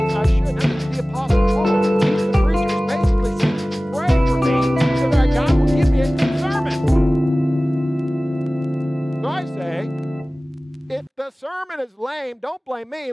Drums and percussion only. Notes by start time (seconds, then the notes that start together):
0.09 shaker
0.24 kick, shaker
0.27 shaker
0.46 shaker
0.60 closed hi-hat, shaker
0.64 snare
0.79 shaker
0.93 shaker
0.95 shaker
1.15 shaker
1.28 kick, closed hi-hat, shaker
1.30 shaker
1.48 shaker
1.50 shaker
1.66 shaker
1.83 shaker
1.99 closed hi-hat, shaker
2.02 snare, shaker
2.17 shaker
2.19 shaker
2.33 kick, shaker
2.56 shaker
2.68 closed hi-hat, shaker
2.88 shaker
3.03 kick, shaker
3.06 shaker
3.25 shaker
3.38 closed hi-hat, shaker
3.43 snare
3.58 shaker
3.71 shaker
3.74 shaker
3.94 shaker
4.08 kick, closed hi-hat, shaker
4.09 shaker
4.26 shaker
4.29 shaker
4.42 shaker
4.45 shaker
4.62 shaker
4.78 closed hi-hat, shaker
4.80 snare, shaker
4.96 shaker
4.98 shaker
5.12 kick, shaker
5.31 shaker
5.34 shaker
5.47 closed hi-hat, shaker
5.48 kick, shaker
5.67 shaker
5.82 kick, shaker
5.85 shaker
6.04 shaker
6.18 snare, closed hi-hat, shaker
6.37 shaker
6.50 shaker
6.53 shaker
6.70 shaker
6.74 shaker
6.87 kick, shaker